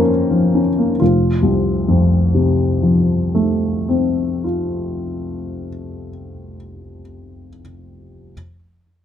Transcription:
grand piano
Already playing: F2 F3 A#3 C#4 A#4 C5 C#5
0.31 F3
0.55 C#4
0.79 A#3
1.00 F1 F4
1.43 C2
1.88 F2
2.34 C3
2.83 F3
3.35 A3
3.88 C4
4.44 F4

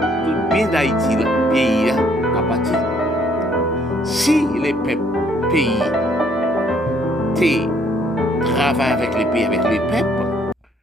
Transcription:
upright piano
Already playing: E2 B2 G3 B3 E4 E5 G5
0.02 E4 F#5
0.19 B3
0.36 G3
0.51 E2 E5
0.68 E3
0.85 A3
1.02 C4
1.18 E4
1.25 C5
1.35 C4
1.50 E4
1.67 C4
1.83 A3
1.97 E2 A4
2.16 B2
2.23 B4
2.33 F#3
2.49 B3
2.66 D#4
2.73 E5
2.83 B3
2.99 D#4 D#5
3.17 B3
3.36 F#3
3.52 E2 B4
3.71 B2
3.90 G3
4.08 B3
4.27 D4
4.45 B3
4.61 D4
4.80 B3
4.99 G3
5.14 E2 G4
5.28 A4
5.34 B2
5.43 B4
5.52 G3
5.67 B3 C5
5.81 D5
5.85 E4
5.94 E5
6.03 B3
6.20 E4 D5
6.36 B3
6.43 E5
6.54 G3 D5
6.68 E2 C5
6.86 C3
7.02 E3
7.19 A3
7.36 E4
7.52 A3
7.69 E4
7.85 A3
8.01 E3
8.17 E2 A4
8.34 B2
8.41 B4
8.50 F#3
8.67 B3
8.83 D#4
8.90 E5
8.98 B3
9.14 D#4 D#5
9.32 B3
9.49 F#3
9.58 E5
9.65 E2 D5
9.81 B2
9.98 G3
10.15 B3
10.32 G4
10.48 B3

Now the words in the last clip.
tout bien d'Haïti la, peyi la, ka pa ti. Si le pep peyi te travay avèk le peyi avèk le pep,